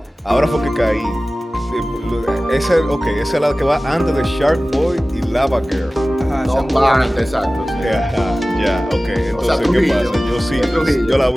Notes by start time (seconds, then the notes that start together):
0.31 A#1 A#3 D4 F4 D6
0.55 A#1
0.68 C6
0.80 A#1
1.04 A#1 A#5
1.54 A#1 C6
1.78 F1
2.03 A1
2.27 A#1 A#3 D4 G4 D6
2.52 A#1
2.64 C6
2.77 A#1
3.01 A#1 A#5
3.50 A#1 D6
3.75 F1
3.99 C2 C4 D#4 G4 D#6
4.24 kick, closed hi-hat
4.48 C2, closed hi-hat
4.73 C2, snare, closed hi-hat
4.98 C2, kick, closed hi-hat
5.22 kick, closed hi-hat
5.47 C2, closed hi-hat
5.72 C2, snare, closed hi-hat
5.96 A#1 C4 D#4 G4, closed hi-hat
6.21 C2, kick, closed hi-hat, swell
6.45 C2, kick, closed hi-hat
6.70 C2, snare, closed hi-hat
6.95 C2, kick, closed hi-hat
7.19 kick, closed hi-hat
7.44 C2 A5, closed hi-hat
7.68 G1 G5, closed hi-hat, high tom
7.93 A#1 F5, closed hi-hat, mid tom
8.05 floor tom
8.17 A#1 A#3 D4 F4, kick, closed hi-hat, crash
8.42 A4, closed hi-hat
8.54 A#1
8.66 A#1, snare, closed hi-hat
8.91 A#1 A#4, kick, closed hi-hat
9.16 A#1, kick, closed hi-hat
9.40 A#1, closed hi-hat
9.65 A#1, snare, closed hi-hat
9.89 A#1 C5, closed hi-hat
10.14 A#1 A#3 D4 F4 D5, kick, closed hi-hat
10.38 kick, closed hi-hat
10.51 A#1
10.63 A#1 F5, snare, closed hi-hat
10.88 A#1, kick, closed hi-hat
11.12 A#1, kick, closed hi-hat